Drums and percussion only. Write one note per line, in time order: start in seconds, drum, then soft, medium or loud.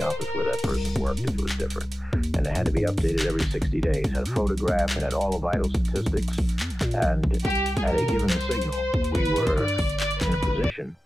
0.00 closed hi-hat medium
0.10 closed hi-hat soft
0.21 closed hi-hat medium
0.53 closed hi-hat soft
0.59 closed hi-hat soft
0.64 kick loud
0.64 closed hi-hat medium
0.64 crash medium
0.69 closed hi-hat medium
0.74 closed hi-hat medium
0.85 closed hi-hat medium
0.96 kick loud
0.96 closed hi-hat medium
1.06 closed hi-hat soft
1.17 closed hi-hat medium
1.27 kick loud
1.27 closed hi-hat medium
1.38 closed hi-hat medium
1.49 clap loud
1.49 closed hi-hat medium
1.60 closed hi-hat soft
1.70 closed hi-hat medium
1.81 closed hi-hat medium
1.92 closed hi-hat medium
2.13 kick medium
2.23 closed hi-hat medium
2.34 kick loud
2.34 closed hi-hat medium
2.45 closed hi-hat medium
2.55 closed hi-hat medium
2.66 kick loud
2.66 closed hi-hat medium
2.77 closed hi-hat soft
2.87 closed hi-hat medium
2.98 kick loud
2.98 open hi-hat medium
3.09 closed hi-hat medium
3.19 clap loud
3.19 closed hi-hat medium
3.30 closed hi-hat soft
3.40 kick medium
3.40 clap medium
3.40 closed hi-hat medium
3.51 closed hi-hat medium
3.62 kick medium
3.62 closed hi-hat medium
3.83 kick medium
3.94 closed hi-hat medium
4.04 kick loud
4.04 closed hi-hat medium
4.15 closed hi-hat medium
4.26 closed hi-hat medium
4.36 kick loud
4.36 closed hi-hat medium
4.47 closed hi-hat soft
4.57 closed hi-hat medium
4.68 kick loud
4.68 closed hi-hat medium
4.79 closed hi-hat medium
4.89 clap loud
4.89 closed hi-hat medium
5.00 closed hi-hat soft
5.11 closed hi-hat medium
5.21 closed hi-hat soft
5.32 closed hi-hat medium
5.53 kick loud
5.64 closed hi-hat medium
5.74 kick loud
5.74 closed hi-hat medium
5.85 closed hi-hat medium
5.96 closed hi-hat medium
6.06 kick loud
6.06 closed hi-hat medium
6.17 closed hi-hat medium
6.22 closed hi-hat soft
6.28 closed hi-hat soft
6.33 closed hi-hat soft
6.38 kick loud
6.38 open hi-hat medium
6.49 closed hi-hat medium
6.60 clap loud
6.60 closed hi-hat medium
6.70 closed hi-hat soft
6.81 kick medium
6.81 clap medium
6.81 closed hi-hat medium
6.91 closed hi-hat medium
7.02 kick medium
7.02 closed hi-hat medium
7.24 kick medium
7.34 closed hi-hat soft
7.40 closed hi-hat medium
7.45 kick loud
7.45 closed hi-hat medium
7.50 closed hi-hat medium
7.55 closed hi-hat medium
7.66 closed hi-hat medium
7.77 kick loud
7.77 closed hi-hat medium
7.87 closed hi-hat soft
7.98 closed hi-hat medium
8.08 kick loud
8.08 closed hi-hat medium
8.19 closed hi-hat medium
8.30 clap loud
8.30 closed hi-hat medium
8.41 closed hi-hat soft
8.51 closed hi-hat medium
8.61 closed hi-hat medium
8.72 closed hi-hat medium
8.94 kick medium
9.04 closed hi-hat medium
9.15 kick loud
9.15 closed hi-hat medium
9.25 closed hi-hat medium
9.36 closed hi-hat medium
9.47 kick loud
9.47 closed hi-hat medium
9.58 closed hi-hat soft
9.68 closed hi-hat medium
9.78 kick loud
9.78 open hi-hat medium
9.89 closed hi-hat medium
10.00 clap loud
10.00 closed hi-hat medium
10.11 closed hi-hat soft
10.21 kick medium
10.21 clap medium
10.21 closed hi-hat medium
10.32 closed hi-hat medium
10.43 kick medium
10.43 closed hi-hat medium
10.64 kick loud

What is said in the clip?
office where that person worked if it was different. And it had to be updated every 60 days. Had a photograph, it had all the vital statistics. And at a given signal, we were in a position